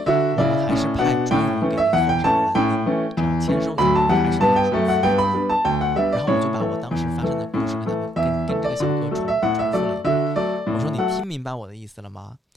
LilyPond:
<<
  \new Staff \with { instrumentName = "Grand piano" } { \time 2/4 \key d \major \tempo 4 = 96 e''8 d''4 fis''8 | g''8. e''16 fis''16 g''16 a''8 | g''4 r4 | b''16 a''16 fis''8 a''16 g''8 fis''16 |
g''16 b''8 a''16 g''16 fis''16 e''16 d''16 | cis''2~ | cis''4 e''8. d''16~ | d''8. e''16 fis''16 e''16 d''8 |
e''8 d''4 fis''8 | }
  \new Staff \with { instrumentName = "Grand piano" } { \time 2/4 \key d \major <d fis'>8 <cis e'>8 <a, cis'>8 <b, d'>8 | <a, cis'>8 <e a cis'>8 e,8 <e a cis'>8 | <a, cis'>8 <e a cis'>8 e,8 <e a cis'>8 | <d, fis>8 <e, g>8 <g, b>8 <fis, a>8 |
<g, b>8 <g b d'>8 d,8 <g b d'>8 | <a, cis'>8 <e a a'>8 e,8 <e a a'>8 | <a, cis'>8 <e a a'>8 e,8 <e a a'>8 | <d fis'>8 <fis a a'>8 a,8 <fis a a'>8 |
<d fis'>8 <fis a a'>8 a,8 <fis a a'>8 | }
>>